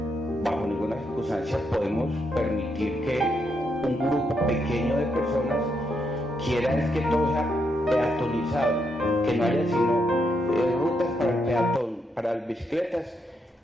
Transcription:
0.00 1.89 D#2 soft
0.00 0.52 A#3 soft
0.00 0.66 D#5 medium
0.28 0.93 G4 soft
0.68 1.34 A#4 soft
1.08 1.76 G4 soft
1.50 1.93 A#4 soft
1.92 4.37 D#2 soft
2.32 3.07 C4 soft
2.32 3.22 C5 medium
2.80 3.49 A4 soft
3.20 3.88 F4 soft
3.20 4.02 G5 medium
3.65 4.27 C4 soft
4.00 4.42 F4 soft
4.00 4.40 F5 soft
4.37 6.64 D2 soft
4.37 5.15 D5 medium
4.79 5.39 A#3 soft
5.13 5.77 G#4 soft
5.13 5.53 C5 medium
5.50 6.14 A#4 soft
5.50 6.67 D5 medium
5.91 6.53 G#4 soft
6.29 6.68 A#4 soft
6.68 8.99 D#2 medium
7.04 7.74 A#3 soft
7.04 7.88 A#4 medium
7.49 8.13 G4 soft
7.87 8.51 D#4 soft
7.87 8.65 D#5 medium
8.29 8.88 A#3 soft
8.62 9.03 D#4 soft
8.62 9.01 D5 medium
9.00 11.18 G#2 medium
9.00 9.75 C5 medium
9.41 9.98 F3 soft
9.72 10.35 F4 soft
9.72 10.11 A#4 medium
10.09 10.71 C4 soft
10.09 11.20 C5 medium
10.49 11.07 F4 soft
10.85 11.22 C4 soft
11.22 11.76 A#2 medium
11.56 11.76 F3 soft
11.56 11.76 A#4 medium

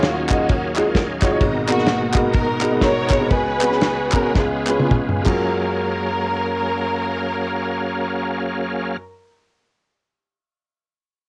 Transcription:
0.00 1.37 D#2 medium
0.00 1.37 D#3 medium
0.00 1.39 F#3 medium
0.00 1.39 C#4 medium
0.00 3.28 D#4 medium
0.00 0.45 F4 medium
0.00 1.39 G#4 medium
0.00 1.36 F5 medium
0.00 snare loud
0.00 ride medium
0.04 0.92 A#3 medium
0.04 0.92 C#4 medium
0.04 0.96 F#4 medium
0.29 0.43 G#3 medium
0.29 0.43 D#4 medium
0.29 0.43 F4 medium
0.29 0.43 F#4 medium
0.29 0.44 D#5 medium
0.29 kick loud
0.29 clap loud
0.29 ride medium
0.49 kick loud
0.49 ride medium
0.76 0.83 G#3 loud
0.76 0.83 D#4 medium
0.76 0.83 F4 medium
0.76 0.83 F#4 medium
0.76 0.83 G#4 loud
0.76 clap loud
0.76 ride medium
0.85 1.00 G#3 medium
0.85 1.00 D#4 medium
0.85 1.00 F4 medium
0.85 1.00 F#4 medium
0.85 1.00 A#4 medium
0.95 kick loud
0.95 snare loud
0.95 ride medium
1.21 1.28 G#3 medium
1.21 1.28 D#4 medium
1.21 1.29 F4 medium
1.21 1.29 F#4 medium
1.21 1.29 C#5 medium
1.21 kick loud
1.21 snare soft
1.21 clap medium
1.21 ride medium
1.30 1.40 G#3 medium
1.30 1.41 D#4 medium
1.30 1.41 F4 medium
1.30 1.41 F#4 medium
1.30 1.41 C#5 loud
1.40 3.27 G#1 medium
1.40 3.27 G#2 medium
1.40 3.30 B2 medium
1.40 5.24 G#3 medium
1.40 4.34 F#4 medium
1.40 3.30 A#4 medium
1.40 kick loud
1.40 ride medium
1.68 1.81 G#3 medium
1.68 2.59 A#3 medium
1.68 1.81 B3 medium
1.68 2.59 B3 medium
1.68 1.81 D#4 medium
1.68 1.81 F#4 medium
1.68 2.12 F#4 loud
1.68 1.82 A#4 loud
1.68 clap loud
1.68 ride medium
1.78 snare soft
1.86 snare loud
1.86 ride medium
2.14 2.27 G#3 medium
2.14 2.28 B3 medium
2.14 2.28 D#4 medium
2.14 2.28 F#4 medium
2.14 2.28 A#4 medium
2.14 kick loud
2.14 clap loud
2.14 ride medium
2.33 3.27 D#4 medium
2.33 2.81 F#4 medium
2.33 2.78 A#4 loud
2.33 kick loud
2.33 ride medium
2.61 2.68 G#3 medium
2.61 2.68 B3 medium
2.61 2.69 D#4 medium
2.61 2.69 F#4 medium
2.61 2.69 A#4 medium
2.61 clap loud
2.61 ride medium
2.71 2.87 G#3 medium
2.71 2.87 B3 medium
2.71 2.87 D#4 medium
2.71 2.87 F#4 medium
2.71 2.87 A#4 medium
2.81 3.28 F#4 medium
2.81 3.28 A#4 medium
2.81 3.31 C#5 loud
2.81 kick loud
2.81 snare loud
2.81 ride medium
3.09 3.17 G#3 medium
3.09 3.17 B3 medium
3.09 3.17 D#4 medium
3.09 3.18 F#4 medium
3.09 3.18 G#4 medium
3.09 kick loud
3.09 snare soft
3.09 clap medium
3.09 ride medium
3.19 3.30 G#3 medium
3.19 3.30 B3 medium
3.19 3.31 D#4 medium
3.19 3.31 F#4 medium
3.19 3.31 A#4 medium
3.30 4.31 C#2 medium
3.30 4.31 C#3 medium
3.30 5.25 B3 medium
3.30 5.25 C#4 medium
3.30 4.32 F#4 medium
3.30 4.31 G#4 medium
3.30 4.13 B4 loud
3.30 5.25 B4 medium
3.30 kick loud
3.30 ride medium
3.60 3.75 G#3 medium
3.60 3.75 B3 medium
3.60 3.75 C#4 medium
3.60 3.76 F#4 medium
3.60 3.76 B4 medium
3.60 clap loud
3.60 ride medium
3.72 snare soft
3.81 snare loud
3.81 ride medium
4.12 4.28 G#3 medium
4.12 4.28 B3 medium
4.12 4.29 C#4 medium
4.12 4.29 F#4 medium
4.12 4.29 A#4 medium
4.12 4.36 A#4 medium
4.12 kick loud
4.12 clap loud
4.12 ride medium
4.34 5.22 C#2 medium
4.34 5.22 C#3 medium
4.34 5.23 B3 medium
4.34 5.23 F4 medium
4.34 5.27 F4 medium
4.34 5.27 G#4 medium
4.34 kick loud
4.34 snare medium
4.67 4.76 G#3 medium
4.67 4.76 B3 medium
4.67 4.76 C#4 medium
4.67 4.77 F4 medium
4.67 4.77 B4 medium
4.67 clap medium
4.78 4.97 G#3 medium
4.78 4.97 B3 medium
4.78 4.98 C#4 medium
4.78 4.98 F4 medium
4.78 4.98 G#4 medium
4.78 high tom medium
4.91 kick loud
4.91 mid tom medium
5.09 mid tom medium
5.22 8.95 F#2 medium
5.22 8.92 G#3 medium
5.22 8.94 F4 medium
5.22 8.94 A#4 medium
5.22 clap medium
5.26 8.97 F#3 medium
5.26 8.97 A#3 medium
5.26 8.96 C#4 medium
5.26 8.96 F#4 medium
5.26 8.97 G#4 medium
5.26 8.99 A#4 medium
5.26 8.97 F5 medium
5.26 kick medium
5.26 crash medium

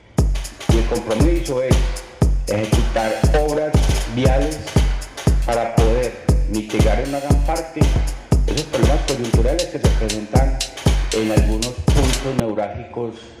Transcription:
0.18 kick loud
0.18 shaker medium
0.34 snare soft
0.44 shaker medium
0.59 snare soft
0.69 kick loud
0.69 snare loud
0.69 shaker medium
0.95 shaker medium
1.09 snare medium
1.20 kick loud
1.20 shaker medium
1.35 closed hi-hat soft
1.46 shaker medium
1.71 kick loud
1.71 snare loud
1.71 shaker medium
1.96 shaker medium
2.22 kick loud
2.22 shaker medium
2.48 shaker medium
2.62 snare soft
2.72 kick loud
2.72 snare loud
2.72 shaker medium
2.98 open hi-hat medium
3.24 kick loud
3.24 shaker medium
3.38 closed hi-hat soft
3.49 shaker medium
3.74 kick loud
3.74 snare medium
3.74 shaker medium
3.82 snare medium
3.82 shaker medium
3.89 kick medium
3.89 snare medium
3.89 shaker medium
3.94 snare medium
3.94 shaker medium
4.00 shaker medium
4.25 kick loud
4.25 shaker medium
4.40 snare soft
4.51 shaker medium
4.66 snare medium
4.76 kick loud
4.76 snare loud
4.76 shaker medium
5.02 shaker medium
5.16 snare medium
5.27 kick loud
5.27 shaker medium
5.42 closed hi-hat soft
5.52 shaker medium
5.78 kick loud
5.78 snare loud
5.78 shaker medium
6.03 shaker medium
6.29 kick loud
6.29 shaker medium
6.54 shaker medium
6.68 snare soft
6.79 kick loud
6.79 snare loud
6.79 shaker medium
7.05 open hi-hat medium
7.30 kick loud
7.30 shaker medium
7.45 closed hi-hat soft
7.56 shaker medium
7.81 kick loud
7.81 snare loud
7.81 shaker medium
7.96 kick medium
8.07 shaker medium
8.32 kick loud
8.32 shaker medium
8.46 snare soft
8.57 open hi-hat loud
8.57 shaker medium
8.72 snare medium
8.83 kick loud
8.83 snare loud
8.83 shaker medium
9.08 open hi-hat loud
9.08 shaker medium
9.23 snare soft
9.33 kick loud
9.33 shaker medium
9.48 closed hi-hat soft
9.59 open hi-hat loud
9.59 shaker medium
9.84 kick loud
9.84 snare loud
9.84 shaker medium
10.09 open hi-hat loud
10.09 shaker medium
10.35 kick loud
10.35 shaker medium
10.60 open hi-hat loud
10.60 shaker medium
10.76 snare soft
10.86 kick loud
10.86 snare loud
10.86 shaker medium
11.12 open hi-hat medium
11.37 kick loud
11.37 shaker medium
11.52 closed hi-hat soft
11.62 open hi-hat loud
11.62 shaker medium
11.87 kick loud
11.87 snare medium
11.87 shaker medium
11.95 snare medium
11.95 shaker medium
12.03 kick medium
12.03 snare medium
12.03 shaker medium
12.08 snare medium
12.08 shaker medium
12.13 open hi-hat loud
12.13 shaker medium

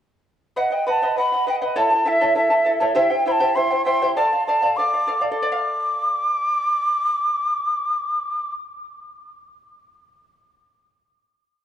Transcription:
0.56 0.71 B4 medium
0.56 0.71 D#5 medium
0.56 0.69 F#5 medium
0.56 0.75 F#5 medium
0.71 0.87 D#5 soft
0.71 0.86 F#5 soft
0.71 0.87 G5 medium
0.87 1.02 B4 medium
0.87 1.02 D#5 medium
0.87 1.01 F#5 medium
0.87 1.16 A5 medium
1.02 1.15 B4 soft
1.02 1.17 D#5 soft
1.02 1.17 F#5 soft
1.17 1.32 B4 soft
1.17 1.32 D#5 medium
1.17 1.31 F#5 medium
1.17 1.45 B5 medium
1.32 1.46 D#5 soft
1.32 1.47 F#5 soft
1.46 1.61 B4 soft
1.46 1.61 D#5 soft
1.46 1.60 F#5 medium
1.46 1.56 G5 medium
1.61 1.76 B4 soft
1.61 1.76 D#5 medium
1.61 1.76 F#5 medium
1.76 1.91 E4 medium
1.76 1.90 A4 medium
1.76 1.91 C#5 medium
1.76 1.91 E5 medium
1.76 1.89 A5 medium
1.76 2.10 A5 medium
1.90 2.04 E4 soft
1.90 2.05 A4 soft
1.90 2.06 A5 medium
2.05 2.20 E4 soft
2.05 2.20 A4 medium
2.05 2.21 E5 medium
2.05 2.37 E5 medium
2.05 2.20 A5 medium
2.21 2.34 E4 soft
2.21 2.34 A4 medium
2.21 2.37 C#5 soft
2.21 2.34 E5 medium
2.21 2.35 A5 soft
2.35 2.50 E4 medium
2.35 2.49 A4 medium
2.35 2.51 E5 soft
2.35 2.79 E5 medium
2.35 2.49 A5 medium
2.50 2.64 E4 soft
2.50 2.64 A4 soft
2.50 2.65 A5 soft
2.64 2.80 E4 medium
2.64 2.80 A4 medium
2.64 2.79 E5 medium
2.64 2.79 A5 medium
2.80 2.94 E4 medium
2.80 2.95 A4 medium
2.80 2.94 C#5 soft
2.80 2.94 E5 medium
2.80 2.95 A5 medium
2.95 3.10 E4 medium
2.95 3.11 G4 medium
2.95 3.10 C5 medium
2.95 3.11 E5 medium
2.95 3.12 E5 medium
2.95 3.09 G5 medium
3.10 3.25 E4 soft
3.10 3.26 C5 soft
3.10 3.26 G5 soft
3.10 3.26 G5 medium
3.26 3.39 E4 medium
3.26 3.39 C5 medium
3.26 3.40 E5 soft
3.26 3.39 G5 medium
3.26 3.33 B5 medium
3.32 3.57 A5 medium
3.40 3.55 E4 soft
3.40 3.56 G4 medium
3.40 3.56 C5 medium
3.40 3.54 E5 soft
3.40 3.56 G5 medium
3.55 3.71 E4 medium
3.55 3.71 C5 medium
3.55 3.71 E5 medium
3.55 3.69 G5 medium
3.55 3.85 C6 medium
3.71 3.84 E4 soft
3.71 3.85 C5 soft
3.71 3.85 G5 medium
3.85 4.01 E4 soft
3.85 4.01 C5 medium
3.85 4.01 E5 medium
3.85 4.01 G5 medium
3.85 4.14 C6 medium
4.02 4.16 E4 soft
4.02 4.17 G4 soft
4.02 4.16 C5 medium
4.02 4.17 E5 soft
4.02 4.17 G5 medium
4.16 4.32 A4 medium
4.16 4.32 D5 medium
4.16 4.31 F5 medium
4.16 4.44 A5 medium
4.33 4.47 D5 soft
4.33 4.47 F5 soft
4.46 4.62 A4 soft
4.46 4.62 D5 medium
4.46 4.61 F5 medium
4.46 4.78 A5 medium
4.62 4.77 A4 soft
4.62 4.77 D5 medium
4.62 4.77 F5 medium
4.76 4.92 A4 soft
4.76 4.93 D5 soft
4.76 4.92 F5 medium
4.76 5.22 D6 medium
4.93 5.06 D5 soft
4.93 5.07 F5 soft
5.07 5.21 A4 medium
5.07 5.20 D5 medium
5.07 5.20 F5 medium
5.21 5.30 A4 soft
5.21 5.31 D5 soft
5.21 5.36 F5 medium
5.32 9.25 A4 medium
5.37 8.53 D6 medium
5.42 9.30 D5 medium
5.52 9.35 F5 medium

